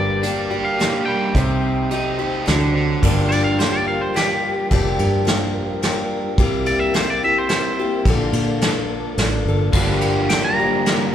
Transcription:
Already playing: G1 G2 D3 G3 A#3 D4 G4 A#4 D5 G5 D6
0.23 G3 A#3 D4 G4, closed hi-hat
0.51 G3 A#3 D4 G4
0.65 F5
0.79 G3 A#3 D4 G4, snare, closed hi-hat
1.05 G3 G5
1.34 C2 C3 G3 C4 D#4 C5 D#6, kick, closed hi-hat
1.38 G4
1.91 G3 C4 D#4 G4, closed hi-hat
2.19 C4 D#4 G4
2.46 D2 D3 F#3 C4 D4 A4 F#5 D6, snare, closed hi-hat
2.76 D3
3.02 G1 G2 D3 F3 G3 A#3 D4 F4 G4 A#4, kick, crash
3.29 D5, ride
3.44 F5
3.59 F3 A#3 D4 G4 C5, snare, ride
3.73 D5
3.88 F5
4.02 C5
4.14 F3 A#3 D4 G4, snare, ride
4.71 F1 G2 D3 F3 A#3 D4 G4, kick, ride
4.99 G2, ride
5.25 F3 A#3 D4 G4, snare, ride
5.82 F3 A#3 D4 G4, snare, ride
6.38 C2 C3 G3 A#3 C4 E4 G4 E5, kick, ride
6.66 D5, ride
6.79 E5
6.94 G3 A#3 E4 C5, snare, ride
6.98 G4
7.10 D5
7.23 A#3 E4 G4 E5
7.38 C5
7.49 G3 A#3 C5, snare, ride
7.53 E4 G4
7.79 A#3 E4 G4
8.05 A#1 A#2 D3 F3 A#3 D4 A4 D5, kick, ride
8.10 A4
8.33 A#2, ride
8.61 F3 A#3 D4, snare, ride
8.65 A4
9.18 A1 F3 A#3 D4, snare, ride
9.22 A4
9.45 G1 D4 A4
9.50 F3 A#3
9.73 G1 G2 D3 F3 G3 A#3 D4 F4, kick, crash
9.77 G4 A#4
10.01 ride
10.29 F3 A#3 D4 G5, snare, ride
10.34 G4
10.45 A#5
10.59 F3 A#3 D4 G4
10.86 F3 A#3 D4 G4, snare, ride

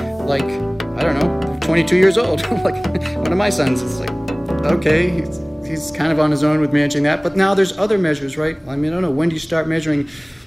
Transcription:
Already playing: E1
0.00 A3
0.19 G3 B3 D4 F#4, high bongo, high conga
0.39 G3 B3 D4 G4, high bongo, high conga, high timbale, low timbale, claves
0.60 A1, high bongo, high conga
0.80 G3 B3 C#4 E4, high bongo, high conga, high timbale
1.01 C#2 G3 B3 C#4 E4 C#5, high conga, high timbale, claves
1.21 D2 G3 B3 C#4 G4 E5, high bongo, low bongo, high conga, low timbale
1.41 F#5, high bongo, high conga, high timbale
1.62 E3 A3 D4 E4, high bongo, high conga, high timbale, claves
1.82 high conga
2.02 E4, high bongo, high conga, high timbale, low timbale
2.24 G1, high timbale
2.44 F#4, high bongo, high conga, high timbale, claves
2.64 high conga
2.84 E1 D4, high bongo, low bongo, high conga, high timbale, low timbale
3.05 high timbale, claves
3.16 F#3 A3 B3 D4
3.25 B3, high bongo, high conga, high timbale
3.46 F#3 G3 B3 D4, high bongo, high conga
3.66 F#3 G3 B3 C#4, high bongo, high conga, high timbale, low timbale, claves
3.87 A1 C#4, high bongo, high conga
4.07 E3 G3 B3 C#4, high bongo, high conga, high timbale
4.28 E3 G3 B3 C#4, high bongo, high conga, high timbale, claves
4.48 D2 E3 G3 B3 C#4, high conga, low timbale
4.69 low bongo, high conga, low timbale
4.88 D2 E3 F#3 A3 D4 C#5, low bongo, low conga, low timbale, claves

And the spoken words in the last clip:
Like I don't know, they're 22 years old. like one of my sons, it's like, okay, he's, he's kind of on his own with managing that. But now there's other measures, right? I mean, I don't know, when do you start measuring